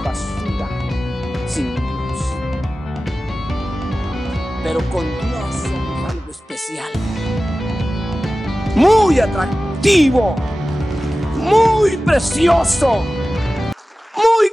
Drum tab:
CC |----------------|----------------|----------------|----------------|
CP |----------------|----------------|----------------|--------x-------|
SD |------------o---|------------o---|------------o---|----o-----------|
T2 |------------o---|------------o---|------------o---|----------------|
FT |oo-o-o-oo--o--o-|oo-o-o-oo--o--o-|oo-o-o-oo--o--o-|o--o-o-o--------|
BD |o---o---o---o---|o---o---o---o---|o---o---o---o---|o---o---o-------|

CC |x---------------|----------------|----------------|----------------|
CP |----------------|----------------|----------------|----------------|
SD |------------o---|------------o---|------------o---|----o-----------|
T2 |------------o---|------------o---|------------o---|------------oo--|
FT |oo-o-o-oo--o--o-|oo-o-o-oo--o--o-|oo-o-o-oo--o--o-|o--o-o-oo--o--o-|
BD |o---o---o---o---|o---o---o---o---|o---o---o---o---|o---o---o---o---|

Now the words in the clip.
basura sin Dios. Pero con Dios somos algo especial. Muy atractivo. Muy precioso. Muy